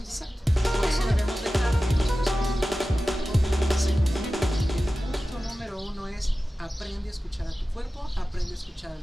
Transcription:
0.47 D#1, kick, ride
0.56 snare
0.65 A#4, snare, ride
0.74 snare
0.83 A#4, snare, ride
0.92 A#4
1.01 ride
1.10 kick
1.19 ride
1.28 snare
1.37 ride
1.46 snare
1.55 A#1, snare, ride
1.64 A#4, snare
1.72 A#4, kick, ride
1.82 snare
1.90 E1, kick, ride
2.00 snare
2.09 B4, ride
2.18 B4
2.26 G4, snare, ride
2.44 ride
2.62 snare, ride
2.72 snare, ride
2.80 snare, ride
2.90 A1
2.98 ride
3.08 snare, ride
3.26 ride
3.34 C#2, kick, ride
3.44 snare
3.52 snare, ride
3.62 snare
3.70 snare, ride
3.88 ride
3.97 kick
4.06 ride
4.15 snare
4.24 B3 D#4 E4 C#5, ride
4.33 snare
4.42 G#1, snare, ride
4.51 snare
4.60 kick, ride
4.69 snare
4.78 F#1, kick, ride
4.87 snare
4.96 E4 G#4 A4 F#5, ride
5.14 snare, ride
5.32 ride
5.50 ride
5.59 kick
5.68 snare, ride
5.77 B1, snare
5.86 E1, open hi-hat
5.95 C#2, snare
6.03 F#1, ride
6.13 snare

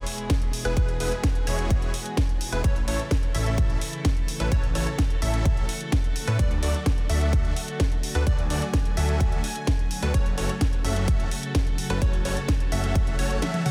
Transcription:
Already playing: B2 E3 G#3 E4 G#4, sub drop
0.07 open hi-hat
0.18 closed hi-hat
0.30 kick, snare, closed hi-hat
0.42 closed hi-hat
0.53 open hi-hat
0.65 E1 G#3 B3 E4 G#4 B4, closed hi-hat
0.77 E1 G#3 B3 E4 F#4 G#4 B4, kick, closed hi-hat
0.89 closed hi-hat
1.00 E1 G#3 B3 E4 G#4 B4, open hi-hat
1.12 closed hi-hat
1.23 kick, snare, closed hi-hat
1.35 closed hi-hat
1.47 E1 G#3 B3 E4 G#4 C#5, open hi-hat
1.59 closed hi-hat
1.70 kick, closed hi-hat
1.82 closed hi-hat
1.94 open hi-hat
2.06 closed hi-hat
2.17 kick, snare, closed hi-hat
2.29 closed hi-hat
2.41 open hi-hat
2.52 E1 G#3 B3 E4 G#4 B4, closed hi-hat
2.64 A1 C#3 A3 C#4 E4 A4 C#5, kick, closed hi-hat
2.76 closed hi-hat
2.88 A1 A3 C#4 E4 A4 C#5, open hi-hat
2.99 closed hi-hat
3.11 kick, snare, closed hi-hat
3.23 closed hi-hat
3.34 A1 A3 C#4 E4 A4 E5, open hi-hat
3.46 closed hi-hat
3.58 kick, closed hi-hat
3.70 closed hi-hat
3.81 open hi-hat
3.93 closed hi-hat
4.05 kick, snare, closed hi-hat
4.17 closed hi-hat
4.28 open hi-hat
4.40 A1 A3 C#4 E4 A4 B4, closed hi-hat
4.52 A1 A3 C#4 E4 F#4 A4 C#5, kick, closed hi-hat
4.63 closed hi-hat
4.75 A1 A3 C#4 E4 A4 C#5, open hi-hat
4.87 closed hi-hat
4.98 kick, snare, closed hi-hat
5.10 closed hi-hat
5.22 A1 A3 C#4 E4 A4 E5, open hi-hat
5.34 closed hi-hat
5.45 kick, closed hi-hat
5.57 closed hi-hat
5.69 open hi-hat
5.81 closed hi-hat
5.92 kick, snare, closed hi-hat
6.04 closed hi-hat
6.16 open hi-hat
6.27 A2 A3 C#4 E4 A4 B4, closed hi-hat
6.39 D2 D3 F#3 A3 D4 F#4 A4 D5, kick, closed hi-hat
6.51 closed hi-hat
6.63 D2 A3 D4 F#4 A4 D5, open hi-hat
6.74 closed hi-hat
6.86 kick, snare, closed hi-hat
6.98 closed hi-hat
7.09 D2 A3 D4 F#4 A4 E5, open hi-hat
7.21 closed hi-hat
7.33 kick, closed hi-hat
7.45 closed hi-hat
7.56 open hi-hat
7.68 closed hi-hat
7.80 kick, snare, closed hi-hat
7.92 closed hi-hat
8.03 open hi-hat
8.15 D2 A3 D4 F#4 A4 B4, closed hi-hat
8.27 D2 A3 D4 F#4 A4 D5 G#5, kick, closed hi-hat
8.39 closed hi-hat
8.50 D2 A3 D4 F#4 A4 D5, open hi-hat
8.62 closed hi-hat
8.73 kick, snare, closed hi-hat
8.85 closed hi-hat
8.97 D2 A3 D4 F#4 A4 E5, open hi-hat
9.09 closed hi-hat
9.20 kick, closed hi-hat
9.32 closed hi-hat
9.44 open hi-hat
9.56 closed hi-hat
9.67 kick, snare, closed hi-hat
9.79 closed hi-hat
9.91 open hi-hat
10.02 D2 A3 D4 F#4 A4 B4, closed hi-hat
10.14 F#1 C#3 A3 C#4 F#4 A4 C#5, kick, closed hi-hat
10.26 closed hi-hat
10.38 F#1 A3 C#4 F#4 A4 C#5, open hi-hat
10.49 closed hi-hat
10.61 kick, snare, closed hi-hat
10.73 closed hi-hat
10.84 F#1 A3 C#4 F#4 A4 E5, open hi-hat
10.96 closed hi-hat
11.08 kick, closed hi-hat
11.20 closed hi-hat
11.31 open hi-hat
11.43 closed hi-hat
11.55 kick, snare, closed hi-hat
11.67 closed hi-hat
11.78 open hi-hat
11.90 F#1 A3 C#4 F#4 A4 B4, closed hi-hat
12.02 F#1 A3 C#4 F#4 A4 C#5, kick, closed hi-hat
12.13 closed hi-hat
12.25 F#1 A3 C#4 F#4 A4 C#5, open hi-hat
12.37 closed hi-hat
12.48 kick, snare, closed hi-hat
12.60 closed hi-hat
12.72 F#1 A3 C#4 F#4 A4 E5, open hi-hat
12.84 closed hi-hat
12.95 kick, closed hi-hat
13.07 closed hi-hat
13.19 F#1 A3 C#4 F#4 A4 C#5, open hi-hat
13.31 closed hi-hat
13.42 A3 C#4 F#4 A4 E5, snare, closed hi-hat, high tom
13.54 closed hi-hat, high tom
13.66 A3 C#4 F#4 A4 F#5, open hi-hat, mid tom

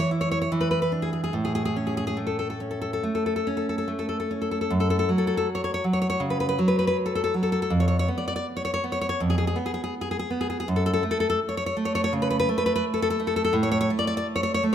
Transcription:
Already playing: E3
0.11 E4
0.21 C#5
0.31 C#5
0.42 C#5
0.52 E3
0.61 B4
0.71 B4
0.82 B4
0.92 D4
1.02 G#4
1.13 G#4
1.24 G#4
1.33 A2
1.45 G#4
1.55 G#4
1.65 G#4
1.76 C#4
1.87 G#4
1.97 G#4
2.07 G#4
2.17 A3
2.27 A4
2.39 A4
2.50 A4
2.60 C#4
2.71 A4
2.81 A4
2.93 A4
3.03 A3
3.15 A4
3.26 A4
3.36 A4
3.47 C#4
3.57 A4
3.69 A4
3.78 A4
3.88 A3
3.99 A4
4.09 A4
4.20 A4
4.31 C#4
4.42 A4
4.51 A4
4.61 A4
4.70 F#2
4.80 A4
4.90 A4
4.99 A4
5.09 F#3
5.18 A4
5.27 A4
5.37 A4
5.55 C#5
5.64 C#5
5.74 C#5
5.84 F#3
5.93 C#5
6.02 C#5
6.10 C#5
6.20 C#3
6.30 B4
6.40 B4
6.49 B4
6.59 F#3
6.68 B4
6.79 B4
6.87 B4
7.06 A4
7.15 A4
7.24 A4
7.34 F#3
7.43 A4
7.52 A4
7.62 A4
7.70 F2
7.80 C#5
7.88 C#5
7.99 C#5
8.08 B3
8.18 D5
8.28 D5
8.36 D5
8.57 C#5
8.65 C#5
8.74 C#5
8.84 B3
8.92 C#5
9.01 C#5
9.09 C#5
9.20 F2
9.30 G#4
9.38 G#4
9.47 G#4
9.56 B3
9.66 G#4
9.74 G#4
9.84 G#4
10.01 G#4
10.11 G#4
10.19 G#4
10.30 B3
10.41 G#4
10.50 G#4
10.60 G#4
10.68 F#2
10.76 A4
10.86 A4
10.93 A4
11.03 A3
11.11 A4
11.20 A4
11.30 A4
11.49 C#5
11.57 C#5
11.66 C#5
11.77 A3
11.85 C#5
11.95 C#5
12.04 C#5
12.13 C#3
12.22 B4
12.30 B4
12.39 B4
12.49 A3
12.58 B4
12.66 B4
12.76 B4
12.94 A4
13.02 A4
13.10 A4
13.20 A3
13.27 A4
13.36 A4
13.44 A4
13.53 A2
13.63 C#5
13.72 C#5
13.81 C#5
13.90 A3
13.99 D5
14.07 D5
14.17 D5
14.36 C#5
14.43 C#5
14.54 C#5
14.63 A3

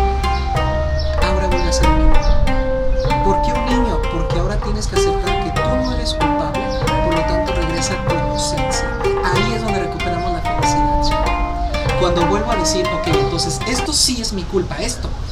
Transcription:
Already playing: G4 G5
0.24 F4
0.55 D#4 D#5, darbuka dum
1.02 D#5, darbuka ka
1.17 D5, darbuka tek
1.22 D4
1.50 C4 C5
1.80 D#4 D#5, darbuka dum
2.05 D#5
2.12 D4 D5, darbuka tek
2.36 D5
2.42 C5, darbuka ka
2.47 C4
2.91 C5
3.05 D5, darbuka dum
3.10 D4
3.52 C4, darbuka ka
3.67 A#3 A#4, darbuka tek
4.03 C4
4.30 darbuka dum
4.62 darbuka tek
4.93 G4 G5, darbuka ka
5.27 F4
5.56 D#4 D#5, darbuka dum
6.04 darbuka ka
6.20 D4 D5, darbuka tek
6.54 C4 C5
6.82 D#5, darbuka dum
6.87 D#4
7.12 D#4, darbuka tek
7.16 D4
7.45 C4 C5, darbuka ka
7.55 C4
7.62 C4
7.69 C4
7.77 C4, darbuka ka
7.86 C4
7.91 C4
8.07 D4 D5, darbuka dum
8.17 D#5
8.22 D5
8.39 darbuka ka
8.54 C4 C5, darbuka ka
8.70 A#3 A#4, darbuka tek
8.86 darbuka ka
9.00 G4, darbuka tek
9.17 darbuka ka
9.32 F4 F5, darbuka dum
9.68 G4
9.96 F4 F5, darbuka ka
10.45 D#4
10.59 D5, darbuka dum
10.63 D4
11.07 D#5, darbuka ka
11.11 D#4
11.22 F4 F5, darbuka tek
11.70 D5
11.74 D4
11.85 C5, darbuka dum
11.89 C4
12.17 D4 D5, darbuka tek
12.48 D#4 D#5, darbuka ka
12.85 F4
13.06 F4 G5
13.11 G4, darbuka dum
13.58 F4, darbuka ka
13.73 G5, darbuka tek
13.78 G4

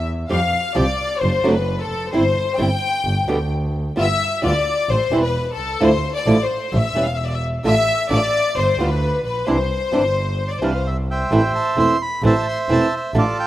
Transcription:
Already playing: E2
0.29 F2 F3 G3 C4 G4 F5
0.75 C2 F3 G3 C4 G4 D5
1.19 F#1 C5
1.44 F#1 C3 F#3 A3 D4 F#4
1.50 B4
1.81 A4
1.90 F1
2.11 G1 G3 C4 E4 C5
2.57 G1 G3 C4 E4 G5
3.05 G1
3.27 D2 B2 D3 G3 B3 G4
3.96 G1 G3 B3 F4 E5
4.42 D2 G3 B3 F4 D5
4.89 A1 C5
5.12 E1 E3 G3 C4 E4
5.22 B4
5.52 A4
5.58 C2
5.81 D2 D3 F3 A3 D4 E4 C5
6.13 D5
6.26 A1 D3 F3 A3 D4 E4
6.43 C5
6.73 A1 E5
6.95 E1 E3 G3 C#4 E4
7.06 F5
7.15 E5
7.25 D5
7.33 E5
7.64 A1 D3 A3 D4 F4 E5
8.10 A1 D3 A3 D4 F4 D5
8.56 G1 C5
8.79 D2 G3 B3 F4
8.87 B4
9.24 A#1 B4
9.47 C2 C3 E3 G3 D4 E4 C5
9.92 G1 C3 E3 G3 D4 E4
10.49 D5
10.58 C2 C3 E3 D4 C5
10.62 G3 E4 F5
10.66 B4
10.76 C5
10.87 E5
11.11 C5 E5 G5
11.30 A1 E3 A3 C4 E4
11.55 A5
11.77 E1 E3 A3 C4 E4 C6
12.02 B5
12.22 A1 E3 A3 C4 E4 C5 E5
12.27 A5
12.49 C6
12.69 E1 E3 A3 C4 E4 A5
12.97 E5
13.14 A1 D3 A3 D4 F4
13.18 F4 A4 D5
13.40 G5

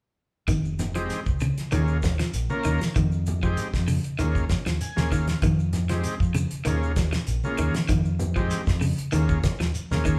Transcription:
0.48 F1 D#3, kick, closed hi-hat, low conga, shekere
0.65 shekere
0.79 snare, closed hi-hat, low conga, shekere
0.95 F3 G#3 C4 D#4 G4, closed hi-hat, shekere
1.10 snare, closed hi-hat, shekere
1.26 C#2, kick, shekere
1.40 C#3, closed hi-hat, high conga, shekere
1.58 snare, closed hi-hat, shekere
1.71 D#2 D#3 A#3 C#4 F4 G#4, closed hi-hat, high conga, shekere
1.87 shekere
2.03 kick, snare, closed hi-hat, high conga, shekere
2.19 F3, snare, closed hi-hat, shekere
2.33 A#1, closed hi-hat, shekere
2.50 A#3 C#4 F4 A#4, high conga, shekere
2.64 D#2 D#3, closed hi-hat, high conga, shekere
2.81 muted fingered electric bass stroke, snare, closed hi-hat, shekere
2.95 F2 D#3, kick, closed hi-hat, low conga, shekere
3.12 shekere
3.26 closed hi-hat, low conga, shekere
3.43 F3 G#3 C4 D#4 G4, kick, shekere
3.57 closed hi-hat, shekere
3.74 F2, kick, snare, shekere
3.88 C#3, open hi-hat, high conga, shekere
4.04 closed hi-hat, shekere
4.19 D#2 D#3 A#3 C#4 F4 G#4, closed hi-hat, high conga, shekere
4.35 kick, shekere
4.49 kick, snare, closed hi-hat, high conga, shekere
4.66 D#2 F3, snare, closed hi-hat, shekere
4.81 G#5, closed hi-hat, shekere
4.96 D#2 A#3 C#4 F4 G#4, snare, high conga, shekere
5.11 D#3 F5, kick, snare, closed hi-hat, shekere
5.28 snare, closed hi-hat, shekere
5.42 F2 D#3, kick, closed hi-hat, low conga, shekere
5.59 shekere
5.73 snare, closed hi-hat, low conga, shekere
5.89 F3 G#3 C4 D#4 G4, snare, closed hi-hat, high conga, shekere
6.04 closed hi-hat, shekere
6.20 F2, kick, shekere
6.34 C#3, closed hi-hat, high conga, shekere
6.51 closed hi-hat, shekere
6.65 D#2 D#3 A#3 C#4 F4 G#4, closed hi-hat, high conga, shekere
6.83 shekere
6.96 kick, snare, closed hi-hat, high conga, shekere
7.13 muted clean electric guitar stroke, snare, closed hi-hat, shekere
7.27 A#1, closed hi-hat, shekere
7.44 A#3 C#4 F4 G#4, high conga, shekere
7.58 D#2 D#3, closed hi-hat, shekere
7.75 muted fingered electric bass stroke, snare, closed hi-hat, shekere
7.88 F2 D#3, kick, closed hi-hat, low conga, shekere
8.05 shekere
8.19 closed hi-hat, low conga, shekere
8.36 F3 G#3 C4 D#4 G4, kick, shekere
8.50 snare, closed hi-hat, shekere
8.67 F2, kick, snare, shekere
8.81 C#3, open hi-hat, high conga, shekere
8.97 closed hi-hat, shekere
9.12 D#2 D#3 A#3 C#4 F4 G#4, closed hi-hat, high conga, shekere
9.29 kick, shekere
9.44 kick, snare, closed hi-hat, high conga, shekere
9.60 D#2 F3, snare, closed hi-hat, shekere
9.75 closed hi-hat, shekere
9.91 D#2 A#3 C#4 F4 G#4, snare, high conga, shekere
10.05 D#3, kick, closed hi-hat, shekere

